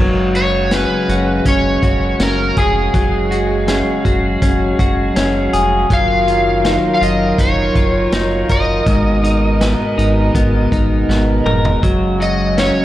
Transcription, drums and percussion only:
0.35 closed hi-hat
0.71 snare, closed hi-hat
1.09 closed hi-hat
1.45 kick, closed hi-hat
1.83 kick, closed hi-hat
2.20 snare, closed hi-hat
2.57 kick, closed hi-hat
2.94 kick, closed hi-hat
3.32 closed hi-hat
3.68 snare, closed hi-hat
4.05 kick, closed hi-hat
4.42 kick, closed hi-hat
4.79 kick, closed hi-hat
5.16 snare, closed hi-hat
5.53 closed hi-hat
5.90 kick, closed hi-hat
6.28 closed hi-hat
6.65 snare, closed hi-hat
7.02 closed hi-hat
7.38 kick, closed hi-hat
7.75 kick, closed hi-hat
8.12 snare, closed hi-hat
8.49 kick, closed hi-hat
8.86 kick, closed hi-hat
9.24 closed hi-hat
9.61 snare, closed hi-hat
9.99 closed hi-hat
10.35 kick, closed hi-hat
10.72 kick, closed hi-hat
11.10 snare
11.46 mid tom
11.65 floor tom
11.83 kick, closed hi-hat
12.21 closed hi-hat
12.58 snare, closed hi-hat

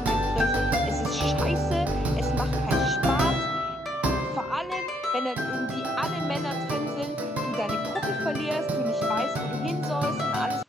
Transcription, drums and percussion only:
0.06 pandeiro
0.23 pandeiro
0.38 pandeiro
0.54 pandeiro
0.72 pandeiro
0.89 pandeiro
1.05 pandeiro
1.21 pandeiro
1.38 pandeiro
1.56 pandeiro
1.71 pandeiro
1.87 pandeiro
2.05 pandeiro
2.22 pandeiro
2.37 pandeiro
2.53 pandeiro
2.71 pandeiro
3.03 pandeiro
3.19 pandeiro
4.04 pandeiro
5.36 pandeiro
5.53 pandeiro
5.69 pandeiro
5.85 pandeiro
6.03 pandeiro
6.20 pandeiro
6.35 pandeiro
6.51 pandeiro
6.69 pandeiro
6.87 pandeiro
7.02 pandeiro
7.18 pandeiro
7.36 pandeiro
7.54 pandeiro
7.69 pandeiro
7.85 pandeiro
8.03 pandeiro
8.20 pandeiro
8.35 pandeiro
8.51 pandeiro
8.69 pandeiro
8.86 pandeiro
9.01 pandeiro
9.17 pandeiro
9.35 pandeiro
9.53 pandeiro
9.68 pandeiro
9.83 pandeiro
10.01 pandeiro
10.19 pandeiro
10.34 pandeiro
10.50 pandeiro

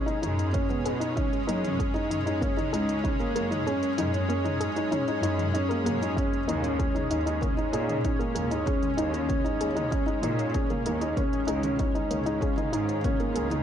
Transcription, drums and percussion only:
0.08 closed hi-hat
0.23 closed hi-hat, mid tom
0.39 closed hi-hat
0.54 kick, closed hi-hat
0.70 closed hi-hat, mid tom
0.86 closed hi-hat
1.01 closed hi-hat
1.17 kick, closed hi-hat, mid tom
1.33 closed hi-hat
1.49 closed hi-hat
1.64 closed hi-hat, mid tom
1.80 kick, closed hi-hat
1.96 closed hi-hat
2.11 closed hi-hat, mid tom
2.27 closed hi-hat
2.42 kick, closed hi-hat
2.58 closed hi-hat, mid tom
2.74 closed hi-hat
2.89 closed hi-hat
3.05 kick, closed hi-hat, mid tom
3.20 closed hi-hat
3.36 closed hi-hat
3.52 closed hi-hat, mid tom
3.67 closed hi-hat
3.83 closed hi-hat
3.98 closed hi-hat, mid tom
4.14 closed hi-hat
4.30 closed hi-hat
4.45 closed hi-hat, mid tom
4.61 closed hi-hat
4.76 closed hi-hat
4.92 closed hi-hat, mid tom
5.08 closed hi-hat
5.23 closed hi-hat
5.39 closed hi-hat, mid tom
5.55 closed hi-hat
5.71 closed hi-hat
5.86 closed hi-hat, mid tom
6.03 closed hi-hat
6.17 kick, closed hi-hat
6.33 closed hi-hat
6.49 closed hi-hat, mid tom
6.64 closed hi-hat
6.80 kick, closed hi-hat
6.96 closed hi-hat, mid tom
7.11 closed hi-hat
7.27 closed hi-hat
7.42 kick, closed hi-hat, mid tom
7.58 closed hi-hat
7.73 closed hi-hat
7.89 closed hi-hat, mid tom
8.05 kick, closed hi-hat
8.21 closed hi-hat
8.36 closed hi-hat, mid tom
8.51 closed hi-hat
8.67 kick, closed hi-hat
8.83 closed hi-hat, mid tom
8.98 closed hi-hat
9.14 closed hi-hat
9.30 kick, closed hi-hat, mid tom
9.46 closed hi-hat
9.61 closed hi-hat
9.77 closed hi-hat, mid tom
9.92 kick, closed hi-hat
10.08 closed hi-hat
10.23 closed hi-hat, mid tom
10.39 closed hi-hat
10.54 kick, closed hi-hat
10.70 closed hi-hat, mid tom
10.86 closed hi-hat
11.01 closed hi-hat
11.17 kick, closed hi-hat, mid tom
11.33 closed hi-hat
11.48 closed hi-hat
11.63 closed hi-hat, mid tom
11.79 kick, closed hi-hat
11.95 closed hi-hat
12.11 closed hi-hat, mid tom
12.26 closed hi-hat
12.42 kick, closed hi-hat
12.58 closed hi-hat, mid tom
12.73 closed hi-hat
12.89 closed hi-hat
13.04 kick, closed hi-hat, mid tom
13.20 closed hi-hat
13.36 closed hi-hat
13.51 closed hi-hat, mid tom

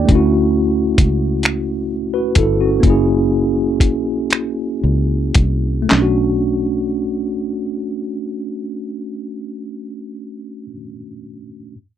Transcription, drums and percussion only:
0.09 kick, closed hi-hat
0.98 kick, closed hi-hat
1.43 finger snap, closed hi-hat
2.35 kick, closed hi-hat
2.83 kick, closed hi-hat
3.80 kick, closed hi-hat
4.30 finger snap, closed hi-hat
5.34 kick, closed hi-hat
5.90 snare, clap

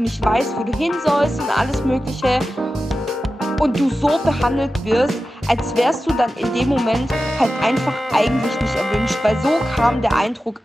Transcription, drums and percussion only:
0.07 snare, closed hi-hat
0.23 kick
0.40 closed hi-hat, cowbell
0.73 kick, closed hi-hat
0.92 snare
1.06 snare, closed hi-hat, cowbell
1.24 snare
1.40 open hi-hat
1.58 snare
1.73 kick, closed hi-hat, cowbell
2.07 closed hi-hat
2.25 snare
2.40 snare, closed hi-hat, cowbell
2.75 open hi-hat
2.91 kick, snare
3.08 closed hi-hat, cowbell
3.25 kick
3.42 snare, closed hi-hat
3.58 kick
3.74 snare, closed hi-hat, cowbell
4.08 snare, open hi-hat
4.41 kick, closed hi-hat, cowbell
4.75 kick, closed hi-hat
5.09 snare, closed hi-hat, cowbell
5.43 snare, closed hi-hat
5.59 kick
5.76 closed hi-hat, cowbell
6.09 kick, closed hi-hat
6.27 snare
6.43 snare, cowbell
6.60 snare
6.77 snare
6.94 snare
7.10 kick, crash, cowbell
7.44 closed hi-hat
7.61 snare
7.76 snare, closed hi-hat, cowbell
8.10 open hi-hat
8.26 kick, snare
8.43 closed hi-hat, cowbell
8.61 kick
8.76 snare, closed hi-hat
8.94 kick
9.10 snare, closed hi-hat, cowbell
9.44 snare, open hi-hat
9.77 kick, closed hi-hat, cowbell
10.10 kick, closed hi-hat

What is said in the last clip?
nicht weißt, wo du hin sollst und alles Mögliche und du so behandelt wirst, als wärst du dann in dem Moment halt einfach eigentlich nicht erwünscht, weil so kam der Eindruck